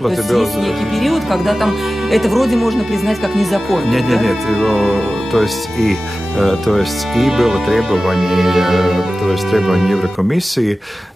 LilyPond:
<<
  \new Staff \with { instrumentName = "Violin" } { \time 3/4 \key d \major \tempo 4 = 54 fis''4 b''8 a''8 a''4~ | a''2 g''4 | fis''4 e''8 fis''4. | }
  \new Staff \with { instrumentName = "Violin" } { \time 3/4 \key d \major d''8 cis''8 b'4 a'4 | ais'8 a'8 g'8 ais'8 a'8 g'8 | a'8 b'8 cis''4 b'8 b'8 | }
  \new Staff \with { instrumentName = "Viola" } { \time 3/4 \key d \major d'4 g'4 fis'8 g'16 fis'16 | e'2~ e'8 r8 | d'4 a'4 g'4 | }
  \new Staff \with { instrumentName = "Cello" } { \clef bass \time 3/4 \key d \major d,2. | cis,2 e,4 | d,4 fis,4 g,4 | }
>>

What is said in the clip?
То есть был... есть некий период, когда там это вроде можно признать как незаконно. Нет, нет, да? нет, его, то есть и, э, то есть и было требование, э, то есть требование Еврокомиссии,